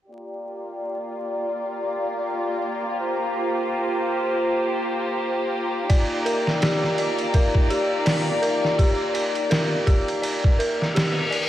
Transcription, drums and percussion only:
5.90 kick, ride
6.26 ride
6.47 snare
6.62 snare, ride
6.84 snare
6.98 ride
7.19 ride
7.34 kick, ride
7.55 kick
7.70 ride
8.06 snare, open hi-hat
8.43 ride
8.64 snare
8.79 kick, ride
9.15 ride
9.35 ride
9.51 snare, ride
9.87 kick, ride
10.08 ride
10.23 ride
10.44 kick
10.60 ride
10.82 snare
10.96 snare, ride
11.32 ride

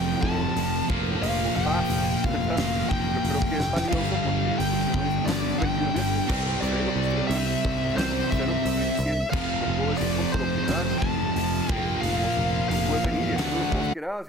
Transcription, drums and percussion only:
0.23 kick
0.57 open hi-hat
0.90 kick
1.23 open hi-hat
1.90 open hi-hat
2.24 kick
2.57 snare, open hi-hat
2.91 kick
3.25 open hi-hat
3.42 kick
3.60 snare
3.77 snare
3.93 kick, crash
4.60 open hi-hat
4.79 snare
4.94 kick
5.28 snare, open hi-hat
5.62 kick
5.96 open hi-hat
6.30 kick, crash
7.31 open hi-hat
7.65 kick
7.98 snare, open hi-hat
8.32 kick
8.66 open hi-hat
9.33 kick, crash
10.01 open hi-hat
10.34 kick
10.68 snare, open hi-hat
11.02 kick
11.36 open hi-hat
11.70 kick
12.03 open hi-hat
12.71 open hi-hat
13.05 kick
13.38 snare, open hi-hat
13.72 kick

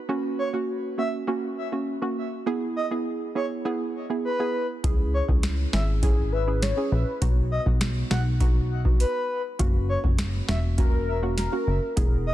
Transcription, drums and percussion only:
4.84 kick, closed hi-hat
5.29 kick
5.43 snare, closed hi-hat
5.73 snare
6.03 kick, closed hi-hat
6.62 snare, closed hi-hat
7.22 kick, closed hi-hat
7.66 kick
7.81 snare, closed hi-hat
8.11 snare
8.41 kick, closed hi-hat
8.85 kick
9.00 closed hi-hat
9.59 kick, closed hi-hat
10.04 kick
10.18 snare, closed hi-hat
10.49 snare
10.78 kick, closed hi-hat
11.38 snare, closed hi-hat
11.97 kick, closed hi-hat

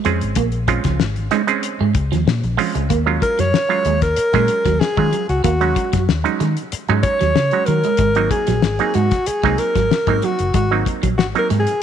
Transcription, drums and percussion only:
0.05 closed hi-hat
0.21 closed hi-hat
0.35 kick, closed hi-hat
0.52 closed hi-hat
0.68 kick, closed hi-hat
0.84 kick, snare, closed hi-hat
1.00 snare
1.16 closed hi-hat
1.31 snare, closed hi-hat
1.48 closed hi-hat
1.63 closed hi-hat
1.95 kick, closed hi-hat
2.13 snare, closed hi-hat
2.28 snare
2.44 closed hi-hat
2.59 open hi-hat
2.75 closed hi-hat
2.90 kick, closed hi-hat
3.22 kick, closed hi-hat
3.39 snare, closed hi-hat
3.54 snare
3.71 closed hi-hat
3.85 closed hi-hat
4.02 kick, snare, closed hi-hat
4.16 closed hi-hat
4.33 kick, snare, closed hi-hat
4.48 closed hi-hat
4.66 kick, snare, closed hi-hat
4.81 snare
4.97 kick
5.13 closed hi-hat
5.29 closed hi-hat
5.44 kick, closed hi-hat
5.61 closed hi-hat
5.76 kick, closed hi-hat
5.93 kick, snare, closed hi-hat
6.09 snare
6.25 closed hi-hat
6.40 snare, closed hi-hat
6.57 closed hi-hat
6.72 closed hi-hat
6.88 closed hi-hat
7.03 kick, closed hi-hat
7.21 snare, closed hi-hat
7.36 snare
7.51 closed hi-hat
7.66 closed hi-hat
7.84 closed hi-hat
7.97 kick, closed hi-hat
8.15 closed hi-hat
8.31 kick, closed hi-hat
8.47 snare, closed hi-hat
8.62 snare
8.79 closed hi-hat
8.94 closed hi-hat
9.11 kick, snare, closed hi-hat
9.26 closed hi-hat
9.43 kick, snare
9.58 closed hi-hat
9.76 kick, snare, closed hi-hat
9.91 snare
10.07 kick, closed hi-hat
10.22 closed hi-hat
10.39 closed hi-hat
10.54 kick, closed hi-hat
10.86 kick, closed hi-hat
11.03 kick, closed hi-hat
11.19 snare
11.35 closed hi-hat
11.50 snare, closed hi-hat
11.67 closed hi-hat

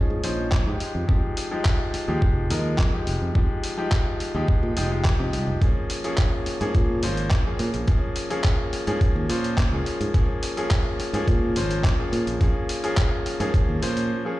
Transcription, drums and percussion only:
0.24 open hi-hat
0.52 kick, clap
0.80 open hi-hat
1.09 kick
1.37 open hi-hat
1.65 kick, clap
1.94 open hi-hat
2.22 kick
2.50 open hi-hat
2.78 kick, clap
3.07 open hi-hat
3.35 kick
3.64 open hi-hat
3.92 kick, clap
4.20 open hi-hat
4.48 kick
4.77 open hi-hat
5.05 kick, clap
5.33 open hi-hat
5.62 kick, closed hi-hat
5.90 open hi-hat
6.04 closed hi-hat
6.18 kick, clap, closed hi-hat
6.46 open hi-hat
6.61 closed hi-hat
6.75 kick, closed hi-hat
7.03 open hi-hat
7.17 closed hi-hat
7.31 kick, clap, closed hi-hat
7.59 open hi-hat
7.74 closed hi-hat
7.88 kick, closed hi-hat
8.16 open hi-hat
8.31 closed hi-hat
8.44 kick, clap, closed hi-hat
8.73 open hi-hat
8.87 closed hi-hat
9.01 kick, closed hi-hat
9.30 open hi-hat
9.44 closed hi-hat
9.58 kick, clap, closed hi-hat
9.86 open hi-hat
10.01 closed hi-hat
10.14 kick, closed hi-hat
10.43 open hi-hat
10.57 closed hi-hat
10.71 kick, clap, closed hi-hat
11.00 open hi-hat
11.14 closed hi-hat
11.28 kick, closed hi-hat
11.56 open hi-hat
11.71 closed hi-hat
11.84 kick, clap, closed hi-hat
12.13 open hi-hat
12.27 closed hi-hat
12.41 kick, closed hi-hat
12.69 open hi-hat
12.84 closed hi-hat
12.97 kick, clap, closed hi-hat
13.26 open hi-hat
13.40 closed hi-hat
13.54 kick, closed hi-hat
13.83 open hi-hat
13.97 closed hi-hat

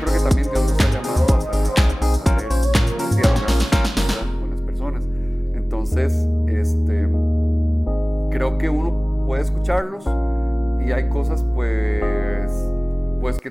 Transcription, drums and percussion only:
0.07 open hi-hat, shaker
0.19 shaker
0.31 kick, closed hi-hat, shaker
0.43 shaker
0.55 open hi-hat, shaker
0.68 shaker
0.80 kick, snare, clap, closed hi-hat, shaker
0.92 shaker
1.04 open hi-hat, shaker
1.16 shaker
1.28 kick, closed hi-hat, shaker
1.41 shaker
1.53 open hi-hat, shaker
1.65 shaker
1.77 kick, snare, clap, closed hi-hat, shaker
1.89 shaker
2.02 open hi-hat, shaker
2.14 shaker
2.26 kick, closed hi-hat, shaker
2.38 shaker
2.51 open hi-hat, shaker
2.63 shaker
2.75 kick, snare, clap, closed hi-hat, shaker
2.87 shaker
2.99 open hi-hat, shaker
3.12 shaker
3.23 kick, snare, closed hi-hat, shaker
3.36 snare, shaker
3.48 snare, open hi-hat, shaker
3.60 snare, shaker
3.72 kick, snare, closed hi-hat, shaker
3.85 snare, shaker
3.97 snare, open hi-hat, shaker
4.09 snare, shaker

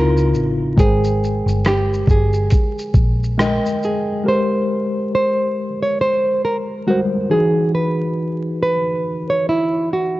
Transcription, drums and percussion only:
0.17 shaker
0.34 shaker
0.78 kick, closed hi-hat, shaker
1.04 shaker
1.24 shaker
1.48 shaker
1.65 cross-stick, closed hi-hat, shaker
1.93 shaker
2.07 kick, shaker
2.33 shaker
2.50 kick, closed hi-hat, shaker
2.78 shaker
2.94 kick, shaker
3.23 shaker
3.39 cross-stick, closed hi-hat, shaker
3.65 shaker
3.83 shaker

